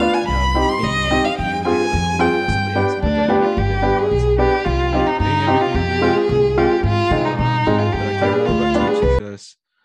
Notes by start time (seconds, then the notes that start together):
Already playing: F5
0.00 B3 D4 F4
0.14 G#5
0.28 C2 B5
0.55 C4 D#4 G4
0.69 C6
0.83 C2 D#5
1.11 C4 D#4 G4
1.25 F5
1.38 F2 G5
1.65 C4 F4 G#4 G#5
1.93 F2
2.19 C4 F4 G#4 G5
2.48 G2
2.75 B3 D4 G4
3.02 D2 D4
3.28 B3 D4 G4
3.43 F4
3.57 G1 G4
3.82 B3 D4 G4
3.99 G#4
4.11 B1
4.38 B3 D4 G4
4.65 C2 F4
4.93 C4 D#4 G4
5.07 D#4
5.20 G2 D#4
5.47 C4 D#4 G4
5.61 F4
5.74 F2 G4
6.01 G#3 C4 F4
6.17 G#4
6.29 C2
6.58 G#3 C4 F4 G4
6.83 G#2 F4
7.11 C3 G#3 C4 D#4
7.25 D#4
7.38 B2 D#4
7.67 G#2 G#3 C4 D#4
7.79 F4
7.92 G2 G4
8.21 G3 B3 D4
8.33 G#4
8.46 D2 F4
8.74 G3 B3 D4
8.88 G#4
9.02 C2 B4